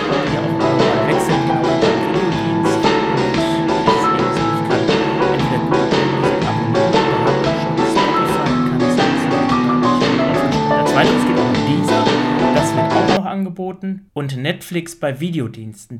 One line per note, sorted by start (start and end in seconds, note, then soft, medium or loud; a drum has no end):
0.00 0.20 C#2 medium
0.08 0.25 E2 medium
0.08 0.25 C#3 medium
0.08 0.17 D4 medium
0.08 0.18 F#4 medium
0.08 0.18 G#4 medium
0.08 0.18 C#5 medium
0.08 snare medium
0.26 0.56 A1 medium
0.26 0.56 A2 medium
0.26 0.56 E3 medium
0.26 kick loud
0.26 closed hi-hat medium
0.59 0.75 A1 medium
0.59 0.76 A2 medium
0.59 0.76 E3 medium
0.59 0.68 C#4 medium
0.59 0.69 F#4 medium
0.59 0.69 G4 medium
0.59 0.62 B4 medium
0.59 0.64 D#5 medium
0.59 closed hi-hat medium
0.63 0.78 B4 medium
0.63 0.79 E5 medium
0.77 1.07 C#2 medium
0.77 1.08 A2 medium
0.77 1.08 F#3 medium
0.77 0.95 B4 medium
0.77 0.96 E5 medium
0.77 snare loud
0.77 closed hi-hat medium
0.97 1.10 B4 medium
0.97 1.13 E5 medium
1.10 1.27 C#2 medium
1.10 1.27 A2 medium
1.10 1.27 F#3 medium
1.10 1.20 C#4 medium
1.10 1.20 F#4 medium
1.10 1.20 G4 medium
1.10 1.20 B4 medium
1.10 closed hi-hat medium
1.15 1.30 G5 medium
1.29 1.58 E2 medium
1.29 1.59 A2 medium
1.29 1.60 E3 loud
1.29 1.46 B4 medium
1.29 1.47 G5 medium
1.29 kick loud
1.29 closed hi-hat medium
1.49 1.62 B4 medium
1.49 1.65 G5 medium
1.62 1.78 E2 medium
1.62 1.79 A2 medium
1.62 1.79 E3 medium
1.62 1.72 C#4 medium
1.62 1.72 F#4 medium
1.62 1.72 G4 medium
1.62 1.72 B4 medium
1.62 closed hi-hat medium
1.68 2.16 E5 medium
1.80 2.25 F#2 medium
1.80 2.10 A2 medium
1.80 2.11 F#3 medium
1.80 snare loud
1.80 closed hi-hat medium
2.14 2.30 A2 medium
2.14 2.30 F#3 medium
2.14 2.23 C#4 medium
2.14 2.23 F#4 medium
2.14 2.23 G4 medium
2.14 2.23 C#5 medium
2.14 kick medium
2.14 closed hi-hat medium
2.31 2.61 A1 medium
2.31 2.62 A2 medium
2.31 2.62 E3 medium
2.31 kick loud
2.31 closed hi-hat medium
2.64 2.81 A1 medium
2.64 2.81 A2 medium
2.64 2.81 E3 medium
2.64 2.74 C#4 medium
2.64 2.74 F#4 medium
2.64 2.74 G4 medium
2.64 2.74 B4 medium
2.64 closed hi-hat medium
2.82 3.11 C#2 medium
2.82 3.12 A2 medium
2.82 3.13 F#3 loud
2.82 3.17 A4 medium
2.82 snare loud
2.82 closed hi-hat medium
3.15 3.32 C#2 medium
3.15 3.32 A2 medium
3.15 3.32 F#3 medium
3.15 3.25 C#4 medium
3.15 3.25 F#4 medium
3.15 3.26 G4 medium
3.15 3.26 B4 medium
3.15 closed hi-hat medium
3.34 3.63 E2 medium
3.34 3.64 A2 medium
3.34 3.64 E3 loud
3.34 kick loud
3.34 snare soft
3.34 closed hi-hat medium
3.38 3.69 E5 medium
3.66 3.83 E2 medium
3.66 3.83 A2 medium
3.66 3.83 E3 medium
3.66 3.77 C#4 medium
3.66 3.77 F#4 medium
3.66 3.77 G4 medium
3.66 3.77 B4 medium
3.66 closed hi-hat medium
3.70 3.86 A5 medium
3.85 4.30 F#2 medium
3.85 4.15 A2 medium
3.85 4.15 F#3 medium
3.85 4.03 B5 loud
3.85 snare loud
3.85 closed hi-hat medium
4.03 4.53 E6 loud
4.18 4.35 A2 medium
4.18 4.35 F#3 medium
4.18 4.28 C#4 medium
4.18 4.28 F#4 medium
4.18 4.28 G4 medium
4.18 4.28 B4 medium
4.18 kick medium
4.18 closed hi-hat medium
4.36 4.66 A1 medium
4.36 4.67 A2 medium
4.36 4.67 E3 medium
4.36 kick loud
4.36 closed hi-hat medium
4.69 4.86 A1 medium
4.69 4.86 A2 medium
4.69 4.86 E3 medium
4.69 4.79 C#4 medium
4.69 4.79 F#4 medium
4.69 4.79 G4 medium
4.69 4.79 B4 medium
4.69 closed hi-hat medium
4.88 5.17 C#2 medium
4.88 5.18 A2 medium
4.88 5.18 F#3 medium
4.88 snare loud
4.88 closed hi-hat medium
5.19 5.37 C#2 medium
5.19 5.37 A2 medium
5.19 5.38 F#3 medium
5.19 5.29 C#4 medium
5.19 5.30 F#4 medium
5.19 5.30 G4 medium
5.19 5.30 B4 loud
5.19 closed hi-hat medium
5.39 5.69 E2 medium
5.39 5.69 A2 medium
5.39 5.69 E3 loud
5.39 kick loud
5.39 closed hi-hat medium
5.71 5.88 E2 medium
5.71 5.87 A2 medium
5.71 5.89 E3 medium
5.71 5.81 C#4 medium
5.71 5.81 F#4 medium
5.71 5.81 G4 medium
5.71 5.81 B4 loud
5.71 closed hi-hat medium
5.89 6.35 F#2 medium
5.89 6.20 A2 medium
5.89 6.20 F#3 loud
5.89 snare loud
5.89 closed hi-hat medium
6.23 6.40 A2 medium
6.23 6.40 F#3 medium
6.23 6.32 C#4 medium
6.23 6.32 F#4 medium
6.23 6.33 G4 medium
6.23 6.33 B4 loud
6.23 kick medium
6.23 closed hi-hat medium
6.41 6.71 A1 medium
6.41 6.71 A2 medium
6.41 6.72 E3 medium
6.41 kick loud
6.41 closed hi-hat medium
6.74 6.91 A1 medium
6.74 6.91 A2 medium
6.74 6.92 E3 medium
6.74 6.83 C#4 medium
6.74 6.84 F#4 medium
6.74 6.84 G4 medium
6.74 6.84 C#5 medium
6.74 closed hi-hat medium
6.92 7.22 C#2 medium
6.92 7.23 A2 medium
6.92 7.23 F#3 loud
6.92 7.28 A4 loud
6.92 snare loud
6.92 closed hi-hat medium
7.25 7.42 C#2 medium
7.25 7.42 A2 medium
7.25 7.43 F#3 medium
7.25 7.35 C#4 medium
7.25 7.35 F#4 medium
7.25 7.35 G4 medium
7.25 7.27 B4 medium
7.25 7.45 B4 medium
7.25 closed hi-hat medium
7.44 7.73 E2 medium
7.44 7.74 A2 medium
7.44 7.75 E3 loud
7.44 7.78 E5 medium
7.44 kick loud
7.44 snare soft
7.44 closed hi-hat medium
7.77 7.93 E2 medium
7.77 7.94 A2 medium
7.77 7.94 E3 medium
7.77 7.87 C#4 medium
7.77 7.87 F#4 medium
7.77 7.87 G4 medium
7.77 7.87 A4 medium
7.77 closed hi-hat medium
7.81 7.97 A5 medium
7.95 8.40 F#1 medium
7.95 8.25 A2 medium
7.95 8.26 F#3 medium
7.95 8.13 B5 medium
7.95 snare loud
7.95 closed hi-hat medium
8.14 8.63 E6 loud
8.28 8.45 A2 medium
8.28 8.45 F#3 medium
8.28 8.38 C#4 medium
8.28 8.38 F#4 medium
8.28 8.38 G4 medium
8.28 8.38 B4 medium
8.28 kick medium
8.28 closed hi-hat medium
8.46 8.76 E1 loud
8.46 8.77 E2 medium
8.46 8.77 B2 medium
8.46 kick loud
8.46 closed hi-hat medium
8.79 8.96 E1 medium
8.79 8.96 E2 medium
8.79 8.97 B2 medium
8.79 8.89 D4 medium
8.79 8.89 F#4 medium
8.79 8.89 G#4 medium
8.79 8.89 C#5 medium
8.79 closed hi-hat medium
8.97 9.27 G#1 medium
8.97 9.28 E2 medium
8.97 9.29 C#3 medium
8.97 9.49 G5 loud
8.97 snare loud
8.97 closed hi-hat medium
9.30 9.47 G#1 medium
9.30 9.47 E2 medium
9.30 9.48 C#3 medium
9.30 9.40 D4 medium
9.30 9.40 F#4 medium
9.30 9.40 G#4 medium
9.30 9.40 C#5 medium
9.30 closed hi-hat medium
9.47 9.78 B1 medium
9.47 9.79 E2 medium
9.47 9.80 B2 loud
9.47 9.51 C#6 medium
9.47 kick loud
9.47 snare soft
9.47 closed hi-hat medium
9.52 9.67 D6 medium
9.69 9.84 D6 medium
9.81 9.98 B1 medium
9.81 9.98 E2 medium
9.81 9.99 B2 medium
9.81 9.91 D4 medium
9.81 9.91 F#4 medium
9.81 9.91 G#4 medium
9.81 9.91 C#5 medium
9.81 10.17 C6 medium
9.81 closed hi-hat medium
10.00 10.45 C#2 medium
10.00 10.30 E2 medium
10.00 10.31 C#3 loud
10.00 snare loud
10.00 closed hi-hat medium
10.19 10.68 E5 medium
10.33 10.50 E2 medium
10.33 10.50 C#3 medium
10.33 10.43 D4 medium
10.33 10.43 F#4 medium
10.33 10.43 G#4 medium
10.33 10.43 C#5 medium
10.33 kick medium
10.33 closed hi-hat medium
10.52 10.81 D2 medium
10.52 10.82 D3 medium
10.52 10.82 A3 medium
10.52 kick loud
10.52 closed hi-hat medium
10.71 11.69 D5 medium
10.85 11.01 D2 medium
10.85 11.01 D3 medium
10.85 11.02 A3 medium
10.85 10.94 C4 medium
10.85 10.94 E4 medium
10.85 10.94 F#4 medium
10.85 10.94 B4 medium
10.85 closed hi-hat medium
11.03 11.32 F#2 medium
11.03 11.33 D3 medium
11.03 11.33 B3 loud
11.03 snare loud
11.03 closed hi-hat medium
11.36 11.52 F#2 medium
11.36 11.53 D3 medium
11.36 11.53 B3 medium
11.36 11.45 C4 medium
11.36 11.45 E4 medium
11.36 11.45 F#4 medium
11.36 11.46 B4 medium
11.36 closed hi-hat medium
11.54 11.84 A2 medium
11.54 11.84 D3 medium
11.54 11.85 A3 medium
11.54 kick loud
11.54 closed hi-hat medium
11.87 12.03 A2 medium
11.87 12.04 D3 medium
11.87 12.05 A3 medium
11.87 11.97 C4 medium
11.87 11.97 E4 medium
11.87 11.97 F#4 medium
11.87 11.97 B4 loud
11.87 closed hi-hat medium
12.06 12.51 B2 medium
12.06 12.36 D3 medium
12.06 12.36 B3 medium
12.06 snare loud
12.06 closed hi-hat medium
12.38 12.55 D3 medium
12.38 12.56 B3 medium
12.38 12.48 C4 medium
12.38 12.48 E4 medium
12.38 12.49 F#4 medium
12.38 12.48 B4 medium
12.38 12.57 E5 medium
12.38 12.42 G#5 medium
12.38 kick medium
12.38 snare soft
12.38 closed hi-hat medium
12.43 12.58 A5 loud
12.56 12.86 A1 medium
12.56 12.87 A2 medium
12.56 12.87 E3 medium
12.56 12.74 E5 medium
12.56 12.75 A5 medium
12.56 kick loud
12.56 closed hi-hat medium
12.77 12.92 E5 medium
12.77 12.92 A5 medium
12.90 13.06 A1 medium
12.90 13.07 A2 medium
12.90 13.07 E3 medium
12.90 12.99 C#4 medium
12.90 12.99 F#4 medium
12.90 13.00 G4 medium
12.90 13.00 B4 medium
12.90 13.08 C#5 medium
12.90 13.09 F#5 medium
12.90 closed hi-hat medium
13.08 13.17 C#2 medium
13.08 13.17 A2 medium
13.08 13.17 F#3 loud
13.08 13.17 C#5 medium
13.08 13.17 F#5 loud
13.08 snare loud
13.08 closed hi-hat medium